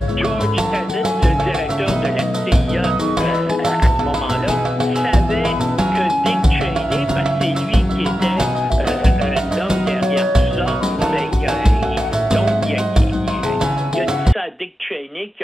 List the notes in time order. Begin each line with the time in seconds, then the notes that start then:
Already playing: G#2 C#3 C#5
0.08 G#3 B3 E4 B4 C#5 E5, pandeiro, shaker
0.21 E4 B4 C#5 C#6 D#6, pandeiro, tamborim
0.25 E5
0.38 G#2 C#4 E4 A4 B4 C#5 E5 B5, pandeiro, shaker
0.56 F#3 F#4 A4 C#5 E5 A5, pandeiro, tamborim, shaker, surdo
0.73 A4 C#5 E5, pandeiro, shaker
0.88 C#4 E4 A4 F#5, muted cavaquinho stroke, pandeiro
1.03 F#3 A4 C#5 E5 G#5, pandeiro, tamborim, shaker
1.22 C#3, pandeiro, shaker, surdo
1.38 C#4 E4 A4 C#5 E5, pandeiro, tamborim, shaker
1.52 F#4 A4 C#5 E5 F#5, pandeiro, tamborim
1.68 C#3 A4 C#5 E5, pandeiro, shaker
1.86 B2 F#3 A3 D#4 A4 B4 D#5, pandeiro, shaker, surdo
2.02 A4 B4 D#5, pandeiro, tamborim, shaker
2.17 F#3 A3 D#4 D#5, muted cavaquinho stroke, pandeiro, tamborim, shaker
2.34 A4 B4 D#5, pandeiro, shaker
2.52 F#2 B2, pandeiro, tamborim, shaker, surdo
2.68 F#3 A3 D#4 A4 B4 D#5, pandeiro, shaker
2.83 D#4 A4 B4 D#5 D#6, pandeiro, tamborim
2.98 D#3 B3 D#4 G#4 A4 B4 D#5 C#6, pandeiro, shaker
3.16 E3 D#4 G#4 B4 E5 B5, pandeiro, tamborim, shaker, surdo
3.34 G#4 B4 E5, pandeiro, shaker
3.49 B3 D#4 G#4 G#5, muted cavaquinho stroke, pandeiro
3.64 E3 B4 E5 A5, pandeiro, tamborim, shaker
3.82 B2, pandeiro, shaker, surdo
3.98 B3 D#4 G#4 B4 E5, pandeiro, tamborim, shaker
4.14 D#4 G#4 B4 E5 B5, pandeiro, tamborim
4.29 B2 G#4 B4 E5 A5, pandeiro, shaker
4.47 B2 E3 B3 D#4 G#4 B4 E5 G#5, pandeiro, shaker, surdo
4.64 G#4 B4 E5, pandeiro, tamborim, shaker
4.78 B3 D#4 G#4 F#5, muted cavaquinho stroke, pandeiro, tamborim
4.94 G#4 B4 E5 G#5, pandeiro, shaker
5.12 B2 E3, pandeiro, tamborim, shaker, surdo
5.29 B3 D#4 G#4 B4 E5, pandeiro, shaker
5.44 D#4 G#4 B4 E5 B5, pandeiro, tamborim
5.59 B2 E3 A#3 C#4 G#4 B4 E5 A5, pandeiro, shaker
5.77 F#2 F#3 F#4 A#4 C#5 E5 G#5, pandeiro, tamborim, shaker, surdo
5.94 A#4 C#5 E5, pandeiro, shaker
6.08 E3 A#3 C#4, muted cavaquinho stroke, pandeiro
6.24 F#3 A#4 C#5 E5, pandeiro, tamborim, shaker
6.42 C#3 F#5, pandeiro, shaker, surdo
6.59 E3 A#3 C#4 A#4 C#5 E5, pandeiro, tamborim, shaker
6.75 F#4 A#4 C#5 E5, pandeiro, tamborim
6.90 C#3 A#4 C#5 E5, pandeiro, shaker
7.07 F#2 C#3 E3 A#3 C#4 F#4 A#4 C#5 E5, pandeiro, shaker, surdo
7.25 A#4 C#5 E5, pandeiro, tamborim, shaker
7.39 E3 A#3 C#4, muted cavaquinho stroke, pandeiro, tamborim, shaker
7.55 A#4 C#5 E5, pandeiro, shaker
7.73 C#3 F#3, pandeiro, tamborim, shaker, surdo
7.89 E3 A#3 C#4 A#4 C#5 E5, pandeiro, shaker
8.04 F#4 A#4 C#5 E5 B5, pandeiro, tamborim
8.19 F#3 A#3 D#4 F#4 A#4 C#5 E5 A#5, pandeiro, shaker
8.37 B2 D#4 A#4 B4 D#5 G#5, pandeiro, tamborim, shaker, surdo
8.55 A#4 B4 D#5, pandeiro, shaker
8.69 A#3 D#4 F#4 E5, muted cavaquinho stroke, pandeiro, surdo
8.84 B3 A#4 B4 D#5 F#5, pandeiro, tamborim, shaker
9.04 F#2 F#3, pandeiro, shaker, surdo
9.20 A#3 D#4 F#4 A#4 B4 D#5, pandeiro, tamborim, shaker
9.35 D#4 A#4 B4 D#5 E5, pandeiro, tamborim, shaker
9.50 F#3 A#4 B4 D#5, pandeiro, shaker
9.68 B2 F#3 A#3 D#4 F#4 A#4 B4 D#5, pandeiro, shaker, surdo
9.85 A#4 B4 D#5, pandeiro, tamborim, shaker
10.00 A#3 D#4 F#4 C#5, muted cavaquinho stroke, pandeiro, tamborim, shaker
10.16 A#4 B4 D#5, pandeiro, shaker
10.34 F#2 B2, pandeiro, tamborim, shaker, surdo
10.50 A#3 D#4 F#4 A#4 B4 D#5, pandeiro, shaker
10.65 D#4 A#4 B4 D#5 C#6, pandeiro, tamborim
10.81 F#3 A3 C#4 F#4 A#4 B4 D#5 B5, pandeiro, shaker
10.98 D#3 D#4 A4 C#5 F#5 A5, pandeiro, tamborim, shaker, surdo
11.16 A4 C#5 F#5, pandeiro, shaker
11.31 A3 C#4 F#4 F#5, muted cavaquinho stroke, pandeiro, shaker, surdo
11.46 D#3 A4 C#5 F#5 G#5, pandeiro, tamborim, shaker
11.64 D#3 A3, pandeiro, shaker, surdo
11.81 A3 C#4 F#4 A4 C#5 F#5, pandeiro, tamborim, shaker
11.97 D#4 A4 C#5 F#5, pandeiro, tamborim, shaker
12.11 A2 A4 C#5 E5 F#5, pandeiro, shaker
12.29 G#2 F#3 C4 D#4 G#4 C5 F#5, pandeiro, shaker, surdo
12.47 G#4 C5 F#5, pandeiro, tamborim, shaker
12.62 F#3 C4 D#4 D#5, muted cavaquinho stroke, pandeiro, tamborim
12.77 G#4 C5 F#5, pandeiro, shaker
12.95 G#2 D#3, pandeiro, tamborim, shaker, surdo
13.12 F#3 C4 D#4 G#4 C5 F#5, pandeiro, shaker
13.27 D#4 G#4 C5 F#5 C6, pandeiro, tamborim
13.42 C3 B3 E4 G#4 C5 F#5 A5, pandeiro, shaker
13.59 C#3 E4 B4 C#5 E5, pandeiro, tamborim, shaker, surdo
13.63 G#5
13.76 B4 C#5 E5, pandeiro, shaker
13.92 B3 E4 G#4 E5, muted cavaquinho stroke, pandeiro
14.07 C#3 B4 C#5 E5 F#5, pandeiro, tamborim, shaker
14.25 G#2, pandeiro, shaker, surdo